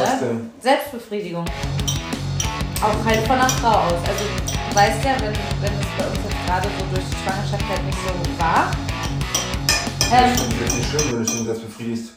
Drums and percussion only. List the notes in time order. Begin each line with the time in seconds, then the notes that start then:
1.47 kick, crash
1.63 kick
1.80 kick, crash
1.96 kick
2.13 snare, crash
2.45 kick, crash
2.61 kick
2.77 kick, crash
2.93 kick
3.10 kick, crash
3.26 kick
3.42 snare, crash
3.58 kick
3.74 kick, crash
3.90 kick
4.06 kick, crash
4.38 kick, crash
4.55 kick
4.72 snare, crash
4.87 kick
5.03 kick, crash
5.19 kick
5.35 kick, crash
5.51 kick
5.67 kick, crash
5.83 kick
6.00 snare, crash
6.15 kick
6.31 kick, crash
6.48 kick
6.64 kick, crash
6.80 kick
6.96 kick, crash
7.12 kick
7.29 snare, crash
7.60 kick, crash
7.76 kick
7.92 kick, crash
8.08 kick
8.25 kick, crash
8.41 kick
8.56 snare, crash
8.73 kick
8.89 kick, crash
9.05 kick
9.21 kick, crash
9.54 kick, crash
9.70 kick
9.87 snare, crash
10.03 kick
10.19 kick, crash
10.35 kick
10.51 kick, crash
10.67 kick
10.83 kick, crash
10.99 kick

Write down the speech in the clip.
Was denn? Selbstbefriedigung. Auch halt von einer Frau aus. Also du weißt ja, wenn, wenn das bei uns jetzt gerade so durch die Schwangerschaft halt nicht so war. Ähm, ich finde es jetzt nicht schlimm, wenn du dich selbst befriedigst.